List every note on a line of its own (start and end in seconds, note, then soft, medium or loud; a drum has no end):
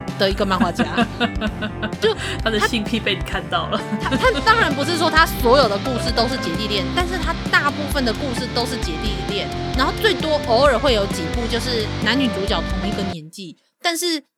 0.00 0.31 E3 medium
0.00 0.32 D4 medium
0.00 0.32 E4 medium
0.07 0.22 C3 medium
0.07 0.31 G3 medium
0.07 snare medium
0.07 open hi-hat soft
0.31 0.45 G1 medium
0.31 0.54 G3 medium
0.31 kick medium
0.54 0.69 G1 medium
0.54 0.77 G3 medium
0.54 open hi-hat soft
0.77 0.91 G1 medium
0.77 1.47 G3 medium
1.01 1.15 G1 medium
1.01 1.48 D4 medium
1.01 snare loud
1.01 open hi-hat soft
1.24 1.38 G2 medium
1.24 1.48 A4 medium
1.35 kick medium
1.47 1.62 F1 medium
1.47 1.68 F3 medium
1.47 kick medium
1.47 open hi-hat soft
1.69 1.85 F1 medium
1.69 2.40 F3 medium
1.93 2.08 F2 medium
1.93 2.40 C4 medium
1.93 snare medium
1.93 open hi-hat soft
2.17 2.40 F1 medium
2.17 2.40 E4 medium
2.39 2.54 C2 medium
2.39 3.32 C3 medium
2.39 kick medium
2.39 open hi-hat soft
2.63 2.78 C2 medium
2.63 3.31 E3 medium
2.86 3.01 C2 medium
2.86 3.33 D4 medium
2.86 snare medium
2.86 open hi-hat soft
3.09 3.24 C3 medium
3.09 3.33 E4 medium
3.21 kick medium
3.32 3.47 D2 medium
3.32 3.55 D3 medium
3.32 kick medium
3.32 open hi-hat soft
3.55 3.70 D2 medium
3.55 4.25 D3 medium
3.78 3.92 D3 medium
3.78 4.25 A3 medium
3.78 4.23 A3 soft
3.78 4.27 A4 medium
3.78 snare soft
4.02 4.16 B1 medium
4.02 4.25 D4 medium
4.02 snare medium
4.14 snare medium
4.24 4.42 C2 medium
4.24 5.16 C3 medium
4.24 5.17 E3 medium
4.24 5.17 G3 medium
4.24 5.18 C4 medium
4.24 4.58 C4 medium
4.24 5.19 E4 medium
4.24 7.87 G4 medium
4.24 7.87 C5 medium
4.24 4.61 C5 loud
4.24 7.87 E5 medium
4.24 11.29 C6 medium
4.24 kick loud
4.24 crash loud
4.47 4.65 C2 medium
4.47 ride medium
4.62 4.71 E4 medium
4.62 4.71 E5 medium
4.71 5.05 A2 medium
4.71 5.04 G4 medium
4.71 5.07 G5 loud
4.71 snare loud
4.71 ride loud
4.94 ride medium
5.08 5.60 G4 medium
5.08 5.60 G5 medium
5.16 5.34 C2 loud
5.16 6.07 C3 medium
5.16 6.07 E3 medium
5.16 6.07 G3 medium
5.16 6.10 C4 medium
5.16 6.08 E4 medium
5.16 kick loud
5.16 ride loud
5.40 5.57 A1 loud
5.40 kick medium
5.40 ride medium
5.63 5.80 A2 medium
5.63 snare loud
5.63 ride loud
5.84 6.03 C2 medium
5.84 6.08 C3 medium
5.84 6.08 E3 medium
5.84 6.08 G3 medium
5.84 6.11 C4 medium
5.84 6.06 E4 medium
5.84 6.08 E4 medium
5.84 6.09 E5 medium
5.84 ride medium
6.08 6.42 A2 medium
6.08 6.98 C3 medium
6.08 6.99 E3 medium
6.08 6.99 G3 medium
6.08 6.30 C4 medium
6.08 7.01 C4 medium
6.08 7.00 E4 medium
6.08 6.31 C5 loud
6.08 kick loud
6.08 ride loud
6.32 7.20 C4 medium
6.32 7.19 C5 medium
6.32 ride medium
6.54 6.72 C2 medium
6.54 snare loud
6.54 ride loud
6.77 6.94 C2 medium
6.77 ride medium
6.99 7.17 A2 medium
6.99 7.90 C3 medium
6.99 7.90 E3 medium
6.99 7.90 G3 medium
6.99 7.92 C4 medium
6.99 7.91 E4 medium
6.99 kick loud
6.99 ride loud
7.23 7.40 C2 medium
7.23 kick medium
7.23 ride medium
7.46 7.63 C3 medium
7.46 snare loud
7.46 ride loud
7.68 7.85 G2 medium
7.68 7.91 C3 medium
7.68 7.90 E3 medium
7.68 7.90 G3 medium
7.68 7.93 C4 medium
7.68 7.90 E4 medium
7.68 ride medium
7.90 8.08 F1 medium
7.90 8.81 F2 loud
7.90 8.82 C3 loud
7.90 8.80 F3 medium
7.90 8.82 A3 loud
7.90 8.82 C4 medium
7.90 8.82 F4 medium
7.90 11.31 A4 medium
7.90 11.31 C5 medium
7.90 11.31 F5 medium
7.90 kick loud
7.90 ride loud
8.14 8.31 F1 medium
8.14 ride medium
8.37 8.71 D2 medium
8.37 8.80 A4 medium
8.37 8.84 A5 loud
8.37 snare loud
8.37 ride loud
8.60 ride medium
8.82 8.99 F1 medium
8.82 9.72 F2 medium
8.82 9.73 C3 medium
8.82 9.72 F3 medium
8.82 9.73 A3 medium
8.82 9.73 C4 medium
8.82 9.74 F4 medium
8.82 9.26 G4 medium
8.82 9.31 G5 medium
8.82 kick loud
8.82 ride loud
9.05 9.22 D2 medium
9.05 kick medium
9.05 ride medium
9.29 9.46 D2 medium
9.29 9.72 F4 medium
9.29 9.73 F5 medium
9.29 snare loud
9.29 ride medium
9.50 9.69 F1 medium
9.50 9.72 F3 medium
9.50 9.73 A3 medium
9.50 9.73 C4 medium
9.50 9.72 F4 medium
9.50 ride medium
9.73 10.08 D2 medium
9.73 10.63 F2 loud
9.73 10.64 C3 loud
9.73 10.64 F3 medium
9.73 10.64 A3 medium
9.73 10.64 C4 medium
9.73 10.17 F4 medium
9.73 10.65 F4 medium
9.73 kick loud
9.73 ride loud
9.77 10.18 F5 loud
9.97 ride medium
10.20 10.37 F1 medium
10.20 10.63 D4 medium
10.20 snare loud
10.20 ride loud
10.24 10.65 D5 medium
10.43 10.60 F1 medium
10.43 ride medium
10.64 10.82 D2 loud
10.64 11.32 F2 medium
10.64 11.33 C3 medium
10.64 11.32 F3 medium
10.64 11.33 A3 medium
10.64 11.33 C4 medium
10.64 11.34 F4 medium
10.64 kick loud
10.64 ride loud
10.69 11.10 C4 medium
10.69 11.13 C5 medium
10.88 11.05 F1 loud
10.88 kick medium
10.88 ride medium
11.10 11.29 F2 medium
11.10 11.44 B3 medium
11.10 11.44 B4 medium
11.10 snare loud
11.10 ride loud
11.33 11.51 G1 medium
11.33 12.23 G2 loud
11.33 12.24 D3 loud
11.33 12.24 G3 loud
11.33 12.25 B3 medium
11.33 12.24 D4 loud
11.33 13.13 G4 medium
11.33 13.13 B4 medium
11.33 13.13 D5 medium
11.33 13.13 B5 medium
11.33 kick loud
11.33 crash loud
11.57 11.74 G1 medium
11.80 11.97 G1 medium
11.80 ride medium
12.02 12.37 F2 medium
12.02 12.46 D4 medium
12.02 snare loud
12.02 ride loud
12.06 12.47 D5 loud
12.25 13.13 G2 medium
12.25 13.13 D3 medium
12.25 13.13 G3 medium
12.25 13.13 B3 medium
12.25 13.13 D4 medium
12.25 ride medium
12.47 12.65 G1 medium
12.47 12.81 D4 medium
12.47 12.82 D5 medium
12.47 kick loud
12.47 ride loud
12.70 12.88 F1 medium
12.70 kick medium
12.70 ride medium
12.83 13.13 F4 medium
12.83 13.13 F5 loud
12.92 13.11 F2 medium
12.92 13.13 G2 medium
12.92 13.13 D3 medium
12.92 13.13 G3 medium
12.92 13.13 B3 medium
12.92 snare loud
12.92 ride loud
12.96 13.13 D4 medium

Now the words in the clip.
的一个漫画家，就他的性癖被你看到了。他他当然不是说他所有的故事都是姐弟恋， 但是他大部分的故事都是姐弟恋，然后最多偶尔会有几部就是男女主角同一个年纪，但是